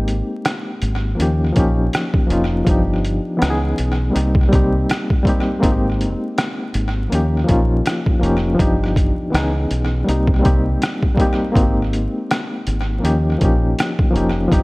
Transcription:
Already playing: fingered electric bass G#1, reed electric piano G#3 A#3 C4 D#4 G4
0.08 closed hi-hat
0.45 cross-stick, closed hi-hat
0.82 fingered electric bass G#1, closed hi-hat
1.15 reed electric piano F3 A#3 C#4
1.19 fingered electric bass D#2, reed electric piano D#4 G4, closed hi-hat
1.53 reed electric piano F3 A#3 C#4, kick, closed hi-hat
1.57 fingered electric bass A#1, reed electric piano D#4 G4
1.93 cross-stick, closed hi-hat
2.14 kick
2.27 fingered electric bass F1, reed electric piano F3 A#3 C#4, closed hi-hat
2.32 reed electric piano D#4 F4
2.65 fingered electric bass G1, reed electric piano F3 B3 D4, kick, closed hi-hat
2.69 reed electric piano D#4 G4
3.04 closed hi-hat
3.37 reed electric piano E3 B3 C#4
3.42 fingered electric bass C#2, reed electric piano D#4 F#4, cross-stick, closed hi-hat
3.50 reed electric piano G#4
3.78 fingered electric bass B1, closed hi-hat
4.10 reed electric piano G3 A#3 C4
4.15 fingered electric bass C2, reed electric piano D#4 G4, closed hi-hat
4.35 kick
4.49 reed electric piano G3 A#3 C4, closed hi-hat
4.53 fingered electric bass C2, reed electric piano D#4 G4, kick
4.89 cross-stick, closed hi-hat
5.10 kick
5.23 reed electric piano G3 A#3 C4, kick, closed hi-hat
5.28 reed electric piano D#4 G4
5.59 reed electric piano G#3 A#3 C4
5.63 fingered electric bass G#1, reed electric piano D#4 F4, kick, closed hi-hat
5.72 reed electric piano G4
6.01 closed hi-hat
6.38 cross-stick, closed hi-hat
6.74 fingered electric bass G#1, closed hi-hat
7.08 fingered electric bass D#2, reed electric piano F3 A#3 C#4
7.12 reed electric piano D#4 G4, closed hi-hat
7.45 reed electric piano F3 A#3 C#4
7.49 fingered electric bass A#1, reed electric piano D#4 F4, kick, closed hi-hat
7.86 cross-stick, closed hi-hat
8.06 kick
8.19 fingered electric bass F1, reed electric piano F3 A#3 C#4, closed hi-hat
8.24 reed electric piano D#4 G4
8.54 reed electric piano F3 B3 D4
8.59 fingered electric bass G1, reed electric piano D#4 G4, kick, closed hi-hat
8.84 cross-stick
8.96 kick, closed hi-hat
9.30 fingered electric bass C#2, reed electric piano E3 B3 C#4
9.35 reed electric piano D#4 G#4, cross-stick, closed hi-hat
9.71 fingered electric bass B1, closed hi-hat
10.04 fingered electric bass C2, reed electric piano G3 A#3 C4
10.09 reed electric piano D#4 G4, closed hi-hat
10.27 kick
10.39 reed electric piano G3 A#3 C4
10.44 fingered electric bass C2, reed electric piano D#4 G4, kick, closed hi-hat
10.82 cross-stick, closed hi-hat
11.03 kick
11.15 reed electric piano G3 A#3 C4, kick
11.20 reed electric piano D#4 G4, closed hi-hat
11.50 reed electric piano G#3 A#3 C4
11.55 fingered electric bass G#1, reed electric piano D#4 F#4, kick, closed hi-hat
11.63 reed electric piano G4
11.93 closed hi-hat
12.31 cross-stick, closed hi-hat
12.67 fingered electric bass G#1, closed hi-hat
12.99 reed electric piano F3 A#3 C#4
13.04 fingered electric bass D#2, reed electric piano D#4 G4, closed hi-hat
13.38 fingered electric bass A#1, reed electric piano F3 A#3 C#4, kick, closed hi-hat
13.43 reed electric piano D#4 G4
13.79 cross-stick, closed hi-hat
13.99 kick
14.11 reed electric piano F3 A#3 C#4
14.15 fingered electric bass F1, reed electric piano D#4 G4, closed hi-hat
14.48 reed electric piano F3 B3 D4, kick
14.52 fingered electric bass G1, reed electric piano D#4 G4, closed hi-hat

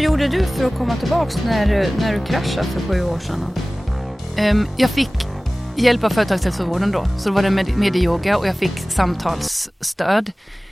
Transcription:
0.09 picked electric bass B1, kick
0.40 picked electric bass C2, kick, snare
0.57 snare
0.72 picked electric bass C2
0.88 snare
1.04 picked electric bass C2, snare
1.34 picked electric bass C2, snare
1.51 snare
1.66 picked electric bass C2, kick
1.82 snare
1.98 picked electric bass C2, snare
2.29 picked electric bass C2, snare
2.46 snare
2.60 picked electric bass C2, snare
2.77 snare
2.92 picked electric bass G1, kick, open hi-hat
3.24 picked electric bass G1, open hi-hat
3.56 picked electric bass G1, snare, open hi-hat
3.88 picked electric bass C2, kick, open hi-hat
4.19 picked electric bass E1, open hi-hat
4.51 picked electric bass G1, kick, open hi-hat
4.83 picked electric bass G1, snare, open hi-hat
5.15 picked electric bass G1, kick, open hi-hat
5.46 picked electric bass B1, kick, open hi-hat
5.78 picked electric bass B1, open hi-hat
6.10 picked electric bass B1, snare, open hi-hat
6.42 picked electric bass B1, kick, open hi-hat
6.73 picked electric bass B1, open hi-hat
7.05 kick, open hi-hat
7.37 picked electric bass B1, snare, open hi-hat
7.69 picked electric bass B2, kick, open hi-hat
8.01 picked electric bass E1, kick, open hi-hat
8.32 picked electric bass E1, open hi-hat
8.64 picked electric bass E1, snare, open hi-hat
8.96 picked electric bass A1, kick, open hi-hat
9.29 picked electric bass D2, open hi-hat

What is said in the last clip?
gjorde du för att komma tillbaks när, när du kraschade för sju år sedan? Um, Ehm, jag fick hjälp av företagshälsovården då. Så då var det med, medieyoga och jag fick samtalsstöd.